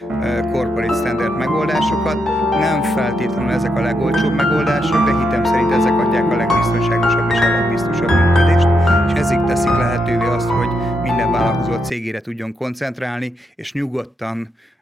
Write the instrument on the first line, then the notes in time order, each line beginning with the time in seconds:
grand piano
Already playing: D2 F3 D4 A4 D5 D6
0.10 D2
0.24 F3
0.37 F4
0.51 F3
0.65 A4
0.78 F3
0.89 D4 E6
1.05 F3
1.18 G3 D6
1.35 F3
1.47 E3 C6
1.64 F3
1.75 D2 A#5
1.90 G3
2.02 G4
2.16 G3
2.26 A#4 A5
2.42 G3
2.52 D4 G5
2.68 G3
2.82 A3
2.96 G3
3.11 F3
3.24 G3
3.37 C#2
3.51 E3
3.65 E4
3.78 E3
3.90 A4
4.03 E3
4.14 A3 G6
4.29 E3
4.40 F3 F6
4.54 E3
4.67 D3 E6
4.82 E3
4.92 D2 D6
5.07 F3
5.20 F4
5.35 F3
5.45 A4 A#5
5.60 F3
5.72 A3 A5
5.88 F3
5.99 G3
6.12 F3
6.26 E3
6.39 F3
6.50 A#1 C#6
6.66 F3
6.79 F4
6.93 F3
7.03 G#4 F6
7.18 F3
7.31 A#3 A#6
7.38 G#6
7.42 F3 A#6
7.59 G3
7.72 F3
7.85 D#3
7.97 F3
8.09 F1 F2 G#6
8.24 F3
8.36 F4 G6
8.51 F3
8.64 G#4
8.77 F3
8.87 C#2 F6
9.03 F3
9.16 F4
9.30 F3
9.43 G#4
9.57 F3
9.67 A#1 D#6
9.84 F3
9.96 F4
10.08 F3
10.21 A#4 C#6
10.39 F3
10.50 B1 B5
10.66 F3
10.80 F4
10.96 F3
11.09 G4 A5
11.27 F3
11.37 C2 E3 C4 G5
11.42 G4